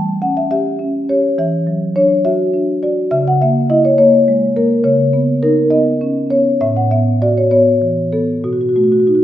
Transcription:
0.00 1.34 E3 soft
0.00 0.39 G3 soft
0.00 0.21 G5 medium
0.22 0.68 C#4 soft
0.22 0.36 F#5 medium
0.37 0.50 E5 medium
0.51 0.97 G4 soft
0.51 1.06 E5 medium
0.79 1.25 C#4 soft
1.09 1.38 G4 soft
1.09 1.36 C#5 medium
1.38 3.08 E3 medium
1.38 1.94 E5 medium
1.67 2.13 F#3 soft
1.96 2.42 D4 soft
1.96 2.24 C#5 medium
2.25 2.71 F#4 medium
2.25 2.81 E5 medium
2.54 3.00 D4 soft
2.83 3.12 F#4 soft
2.83 3.11 D5 medium
3.11 4.81 C#3 medium
3.11 3.26 E5 medium
3.28 3.41 F#5 medium
3.42 3.88 A#3 soft
3.42 3.69 E5 medium
3.70 4.16 E4 soft
3.70 3.84 D#5 medium
3.85 3.97 C#5 medium
3.98 4.45 A#3 medium
3.98 4.54 C#5 medium
4.28 4.74 G#3 medium
4.56 4.85 A#3 soft
4.56 4.84 A#4 medium
4.84 6.56 C#3 medium
4.84 5.40 C#5 medium
5.13 5.60 B3 soft
5.43 5.89 D#4 medium
5.43 5.70 A#4 medium
5.70 6.18 B3 medium
5.70 6.28 D#5 medium
6.01 6.49 C#4 soft
6.30 6.60 B3 soft
6.30 6.59 C#5 medium
6.61 8.41 A2 medium
6.61 6.76 E5 medium
6.76 6.91 F#5 medium
6.91 7.39 B3 soft
6.91 7.20 E5 medium
7.22 7.70 F#4 soft
7.22 7.36 D5 medium
7.37 7.50 C#5 medium
7.51 8.01 B3 soft
7.51 8.11 C#5 medium
7.82 8.32 E3 soft
8.13 8.45 B3 soft
8.13 8.43 A4 medium
8.44 9.24 B2 soft
8.44 8.53 F#4 medium
8.53 8.61 F#4 soft
8.61 8.69 F#4 soft
8.69 8.76 F#4 soft
8.76 9.24 A3 soft
8.76 8.84 F#4 soft
8.84 8.92 F#4 soft
8.92 9.00 F#4 soft
9.00 9.07 F#4 soft
9.07 9.24 D#4 soft
9.07 9.15 F#4 soft
9.15 9.24 F#4 soft

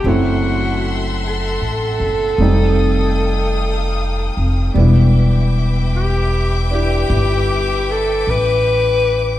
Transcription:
0.00 0.10 G4 medium
0.00 2.36 A4 medium
0.00 2.37 E5 medium
0.00 2.37 C6 medium
0.04 1.57 F#1 medium
0.04 2.40 F#3 soft
0.04 2.39 A3 soft
0.04 2.40 C4 soft
0.04 2.41 E4 soft
0.04 2.37 F#5 medium
0.09 1.07 F#4 medium
1.27 4.35 A4 medium
1.61 1.98 A1 soft
2.00 2.36 F#1 medium
2.37 4.32 F1 medium
2.37 4.72 G3 soft
2.37 4.75 A3 soft
2.37 4.71 A4 medium
2.37 4.71 F5 medium
2.37 4.71 G5 medium
2.37 4.70 D#6 medium
2.42 4.75 C4 soft
2.42 4.75 D#4 soft
4.37 4.72 F1 medium
4.73 7.05 E1 medium
4.73 9.38 G3 soft
4.73 9.38 B3 soft
4.73 9.38 B4 medium
4.73 9.38 E5 medium
4.73 9.38 G5 medium
4.73 9.38 D6 medium
4.77 6.69 D4 soft
4.77 6.71 E4 soft
5.96 6.70 G4 medium
6.70 9.38 D4 soft
6.70 9.38 E4 soft
6.75 7.93 G4 medium
7.10 8.22 G1 medium
7.91 8.32 A4 medium
8.27 9.38 A1 medium
8.27 9.38 B4 medium

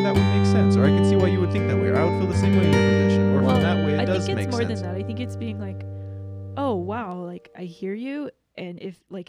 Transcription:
0.00 0.15 C3 medium
0.00 1.19 G3 medium
0.00 0.16 A#3 medium
0.00 0.11 D#4 medium
0.00 0.15 A4 medium
0.15 2.31 G2 medium
0.15 1.95 G4 medium
0.85 2.62 D4 soft
1.20 2.29 G3 medium
1.58 2.52 A#3 soft
1.95 2.29 A4 soft
2.32 6.94 G2 medium
2.43 7.05 G3 medium
2.53 3.49 A#3 medium
2.63 3.55 D4 medium
2.73 3.48 A#4 medium
3.49 8.11 A#4 medium
3.55 8.17 D5 medium
3.61 8.23 G5 medium

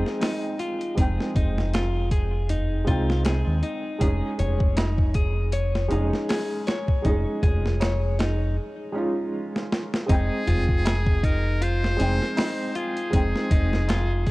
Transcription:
0.00 0.92 G#3 medium
0.00 0.93 C4 medium
0.00 0.94 D#4 medium
0.00 0.20 G#4 medium
0.00 0.95 G5 medium
0.07 snare soft
0.21 0.58 D#4 medium
0.21 snare loud
0.21 open hi-hat medium
0.21 tabla na medium
0.60 0.96 F4 loud
0.60 closed hi-hat medium
0.81 closed hi-hat soft
0.95 1.16 F1 medium
0.95 2.82 G#3 medium
0.95 2.83 C4 medium
0.95 2.84 D#4 medium
0.95 1.34 G#4 medium
0.95 kick loud
0.95 closed hi-hat medium
1.00 2.85 G5 medium
1.20 snare soft
1.35 2.84 F1 medium
1.35 1.72 D#4 medium
1.35 kick loud
1.35 closed hi-hat medium
1.35 tabla ge medium
1.58 snare soft
1.73 2.10 F4 medium
1.73 snare loud
1.73 closed hi-hat medium
1.73 tabla na medium
2.11 2.48 G#4 medium
2.11 kick medium
2.11 closed hi-hat medium
2.49 2.86 D#4 medium
2.49 closed hi-hat medium
2.49 tabla ge medium
2.84 3.43 C2 medium
2.84 3.96 G#3 medium
2.84 3.97 C4 medium
2.84 3.98 D#4 medium
2.84 3.24 F4 loud
2.84 kick medium
2.84 closed hi-hat medium
2.90 3.99 G5 medium
3.10 snare soft
3.25 3.62 G#4 medium
3.25 snare loud
3.25 closed hi-hat medium
3.25 tabla na medium
3.47 3.62 D#2 medium
3.63 4.00 D#4 medium
3.63 closed hi-hat medium
3.99 4.20 F1 medium
3.99 5.86 G#3 medium
3.99 5.87 C#4 medium
3.99 5.88 D#4 medium
3.99 4.38 G#4 medium
3.99 kick loud
3.99 closed hi-hat medium
4.04 5.89 G#4 medium
4.39 5.88 F1 loud
4.39 4.76 C#5 medium
4.39 closed hi-hat medium
4.39 tabla ge medium
4.60 kick loud
4.77 5.13 D#4 medium
4.77 snare loud
4.77 closed hi-hat medium
4.77 tabla na medium
4.98 kick medium
5.14 5.52 G#4 loud
5.14 kick medium
5.14 closed hi-hat medium
5.52 5.90 C#5 medium
5.52 closed hi-hat medium
5.75 snare soft
5.88 6.10 F1 loud
5.88 7.00 G#3 medium
5.88 7.01 C#4 medium
5.88 6.28 D#4 medium
5.88 7.02 D#4 medium
5.88 closed hi-hat medium
5.94 7.02 G#4 medium
6.13 snare soft
6.29 6.66 G#4 loud
6.29 snare loud
6.29 open hi-hat medium
6.29 tabla na medium
6.67 7.04 C#5 medium
6.67 snare medium
6.67 closed hi-hat medium
6.88 kick medium
7.02 7.24 F1 medium
7.02 8.90 G#3 medium
7.02 8.90 C#4 medium
7.02 7.42 D#4 medium
7.02 8.91 D#4 medium
7.02 kick medium
7.02 closed hi-hat medium
7.08 8.92 G#4 medium
7.43 8.57 F1 medium
7.43 7.79 G#4 medium
7.43 kick loud
7.43 closed hi-hat medium
7.43 tabla ge medium
7.66 snare soft
7.81 8.17 C#5 medium
7.81 snare loud
7.81 closed hi-hat medium
7.81 tabla na medium
8.19 8.55 D#4 medium
8.19 snare loud
8.19 closed hi-hat medium
8.93 10.04 G#3 medium
8.93 10.05 C#4 medium
8.93 10.06 D#4 medium
8.98 10.06 F4 medium
9.56 snare medium
9.72 snare medium
9.94 snare medium
10.06 10.28 F1 loud
10.06 11.94 G#3 medium
10.06 11.94 C4 medium
10.06 10.46 D#4 medium
10.06 11.95 D#4 medium
10.06 kick loud
10.06 closed hi-hat medium
10.11 11.26 G#4 loud
10.11 11.96 G5 medium
10.47 11.96 F1 medium
10.47 10.83 F4 loud
10.47 closed hi-hat medium
10.47 tabla ge medium
10.69 kick loud
10.85 11.21 G#4 medium
10.85 snare loud
10.85 closed hi-hat medium
10.85 tabla na medium
11.07 kick medium
11.23 11.59 D#4 medium
11.23 11.64 A#4 loud
11.23 kick loud
11.23 closed hi-hat medium
11.61 11.97 F4 loud
11.61 12.76 C5 loud
11.61 closed hi-hat medium
11.84 snare soft
11.96 12.18 F1 loud
11.96 13.08 G#3 medium
11.96 13.09 C4 medium
11.96 13.09 D#4 medium
11.96 12.35 G#4 medium
11.96 closed hi-hat medium
12.02 13.10 G5 medium
12.22 snare soft
12.37 12.73 D#4 medium
12.37 snare loud
12.37 open hi-hat medium
12.37 tabla na medium
12.75 13.11 F4 loud
12.75 14.30 G#4 medium
12.75 closed hi-hat medium
12.96 closed hi-hat soft
13.10 13.32 F1 medium
13.10 14.30 G#3 medium
13.10 14.30 C4 medium
13.10 14.30 D#4 medium
13.10 13.49 G#4 medium
13.10 kick loud
13.10 closed hi-hat medium
13.16 14.30 G5 medium
13.35 snare soft
13.51 14.30 F1 medium
13.51 13.87 D#4 medium
13.51 kick loud
13.51 closed hi-hat medium
13.51 tabla ge medium
13.73 snare soft
13.88 14.25 F4 loud
13.88 snare loud
13.88 closed hi-hat medium
13.88 tabla na medium
14.26 14.30 G#4 medium
14.26 kick medium
14.26 closed hi-hat medium

